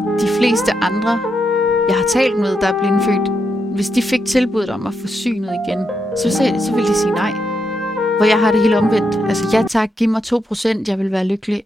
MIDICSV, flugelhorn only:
0, 0, Header, 1, 2, 480
1, 0, Start_track
1, 0, Key_signature, -4, "minor"
1, 0, Tempo, 833333
1, 1708, Time_signature, 4, 2, 24, 8
1, 5573, End_track
2, 0, Start_track
2, 0, Title_t, "Flugelhorn"
2, 0, Program_c, 0, 56
2, 37, Note_on_c, 0, 68, 77
2, 275, Note_on_c, 0, 72, 88
2, 284, Note_off_c, 0, 68, 0
2, 717, Note_on_c, 0, 69, 54
2, 725, Note_off_c, 0, 72, 0
2, 753, Note_on_c, 0, 70, 97
2, 762, Note_off_c, 0, 69, 0
2, 1229, Note_on_c, 0, 68, 77
2, 1237, Note_off_c, 0, 70, 0
2, 1472, Note_on_c, 0, 67, 84
2, 1480, Note_off_c, 0, 68, 0
2, 1950, Note_off_c, 0, 67, 0
2, 3877, Note_on_c, 0, 68, 90
2, 4113, Note_on_c, 0, 72, 104
2, 4122, Note_off_c, 0, 68, 0
2, 4594, Note_on_c, 0, 70, 87
2, 4603, Note_off_c, 0, 72, 0
2, 5078, Note_on_c, 0, 68, 72
2, 5087, Note_off_c, 0, 70, 0
2, 5313, Note_off_c, 0, 68, 0
2, 5318, Note_on_c, 0, 67, 77
2, 5573, Note_off_c, 0, 67, 0
2, 5573, End_track
0, 0, End_of_file